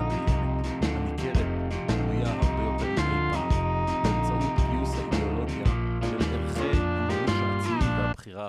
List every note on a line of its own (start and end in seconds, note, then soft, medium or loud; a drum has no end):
0.00 0.14 A#1 medium
0.00 0.24 F3 medium
0.00 0.24 A3 medium
0.00 0.24 C4 medium
0.00 0.24 D#4 medium
0.00 1.15 D#4 medium
0.00 0.24 F4 medium
0.10 0.26 F2 medium
0.10 0.27 C3 medium
0.10 snare soft
0.10 closed hi-hat medium
0.27 0.69 C2 medium
0.27 0.60 F2 medium
0.27 0.60 C3 medium
0.27 kick medium
0.27 closed hi-hat medium
0.64 0.80 F2 medium
0.64 0.80 C3 medium
0.64 snare soft
0.64 closed hi-hat medium
0.81 1.22 D2 medium
0.81 1.14 F2 medium
0.81 1.14 D3 medium
0.81 snare medium
0.81 closed hi-hat medium
1.18 1.34 F2 medium
1.18 1.34 C3 medium
1.18 snare soft
1.18 closed hi-hat medium
1.35 1.76 F1 medium
1.35 1.67 F2 medium
1.35 1.68 C3 medium
1.35 1.68 F3 medium
1.35 1.68 A3 medium
1.35 1.68 C4 medium
1.35 1.68 D#4 medium
1.35 1.68 F4 medium
1.35 kick loud
1.35 closed hi-hat medium
1.71 1.87 F2 medium
1.71 1.87 C3 medium
1.71 snare soft
1.71 closed hi-hat medium
1.88 2.30 A#1 medium
1.88 2.21 F2 medium
1.88 2.21 D3 medium
1.88 2.21 F3 medium
1.88 2.21 A3 medium
1.88 2.21 C4 medium
1.88 2.21 D#4 medium
1.88 2.21 F4 medium
1.88 snare loud
1.88 closed hi-hat medium
2.25 2.41 F2 medium
2.25 2.42 C3 medium
2.25 2.84 D#4 medium
2.25 snare soft
2.25 closed hi-hat medium
2.42 2.83 C2 medium
2.42 2.75 F2 medium
2.42 2.76 C3 medium
2.42 kick medium
2.42 closed hi-hat medium
2.78 2.95 F2 medium
2.78 2.95 C3 medium
2.78 snare soft
2.78 closed hi-hat medium
2.83 3.00 G4 loud
2.97 3.38 D2 medium
2.97 3.29 F2 medium
2.97 3.29 D3 loud
2.97 3.37 F4 medium
2.97 snare loud
2.97 closed hi-hat medium
3.33 3.49 F2 medium
3.33 3.49 C3 medium
3.33 5.49 D#4 loud
3.33 snare soft
3.33 closed hi-hat medium
3.50 3.91 F1 medium
3.50 3.83 F2 medium
3.50 3.83 C3 medium
3.50 kick loud
3.50 closed hi-hat medium
3.87 4.03 F2 medium
3.87 4.03 C3 medium
3.87 snare soft
3.87 closed hi-hat medium
4.03 4.45 A#1 medium
4.03 4.37 F2 medium
4.03 4.37 D3 medium
4.03 snare loud
4.03 closed hi-hat medium
4.40 4.55 F2 medium
4.40 4.56 C3 medium
4.40 snare soft
4.40 closed hi-hat medium
4.56 4.99 C2 medium
4.56 4.90 F2 medium
4.56 4.90 C3 medium
4.56 kick medium
4.56 closed hi-hat medium
4.93 5.09 F2 medium
4.93 5.09 C3 medium
4.93 snare soft
4.93 closed hi-hat medium
5.11 5.53 D2 medium
5.11 5.44 F2 medium
5.11 5.44 D3 medium
5.11 5.44 F3 medium
5.11 5.44 A3 medium
5.11 5.44 C4 medium
5.11 5.44 D#4 soft
5.11 5.45 F4 medium
5.11 snare loud
5.11 closed hi-hat medium
5.47 5.63 F2 medium
5.47 5.64 C3 medium
5.47 snare soft
5.47 closed hi-hat medium
5.65 6.07 A#1 medium
5.65 5.98 A#2 medium
5.65 5.98 F3 medium
5.65 kick loud
5.65 closed hi-hat medium
6.01 6.17 A#2 medium
6.01 6.18 F3 medium
6.01 6.18 G#3 medium
6.01 6.18 A#3 medium
6.01 6.18 D4 medium
6.01 6.18 F4 medium
6.01 snare soft
6.01 closed hi-hat medium
6.18 6.61 D#2 medium
6.18 6.51 A#2 medium
6.18 6.52 G3 medium
6.18 snare loud
6.18 closed hi-hat medium
6.55 6.71 A#2 medium
6.55 6.71 F3 medium
6.55 6.72 F3 medium
6.55 6.71 G#3 medium
6.55 6.71 A#3 medium
6.55 6.72 D4 medium
6.55 7.11 D4 medium
6.55 6.71 F4 medium
6.55 snare soft
6.55 closed hi-hat medium
6.73 7.14 F2 medium
6.73 7.06 A#2 medium
6.73 7.06 F3 medium
6.73 kick loud
6.73 closed hi-hat medium
7.08 7.25 A#2 medium
7.08 7.25 F3 medium
7.08 7.26 F3 medium
7.08 7.25 G#3 medium
7.08 7.25 A#3 medium
7.08 7.25 D4 medium
7.08 7.25 F4 medium
7.08 7.27 G4 medium
7.08 snare soft
7.08 closed hi-hat medium
7.27 7.68 G2 medium
7.27 7.59 A#2 medium
7.27 7.60 G3 medium
7.27 7.68 F4 medium
7.27 snare loud
7.27 closed hi-hat medium
7.63 7.79 A#2 medium
7.63 7.79 F3 medium
7.63 8.13 D4 medium
7.63 snare soft
7.63 closed hi-hat medium
7.81 8.13 A#1 medium
7.81 8.13 A#2 medium
7.81 8.13 F3 medium
7.81 kick loud
7.81 closed hi-hat medium